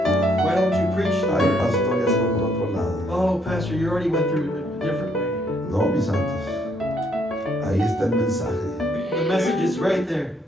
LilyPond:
<<
  \new Staff \with { instrumentName = "Grand piano" } { \time 3/4 \key d \major \tempo 4 = 90 << { d''16 e''16 fis''16 d''16 e''8 d''16 b'16 cis''8 b'16 cis''16 | b'4 a'4 r4 | b'8 a'8 d''8 b'8 a'8 b'8 | cis''8 d''8 e''16 fis''16 e''16 cis''16 d''8 fis''8 |
b'8 a'8 d''8 b'16 a'16 g'8 a'8 | } \\ { <a d'>2 <b e'>4 | r2. | r2. | r2. |
r2. | } >> }
  \new Staff \with { instrumentName = "Grand piano" } { \time 3/4 \key d \major fis,8 fis8 fis,8 fis8 g,8 g8 | <a, cis' e'>4 e,4 a,,4 | d16 fis16 d'16 a16 d16 fis16 d'16 a16 d16 fis16 d'16 a16 | cis16 a16 e'16 a16 cis16 e'16 a16 e'16 d16 a16 fis'16 d'16 |
b16 b16 fis'16 d'16 b16 b16 fis'16 d'16 b16 b16 fis'16 d'16 | }
>>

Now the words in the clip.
Why don't you preach the Ay, word? pastor, ya se fue por otro lado. Oh, Pastor, you already went through a different way. No, mis santos. Ahí está el mensaje. The message is right there.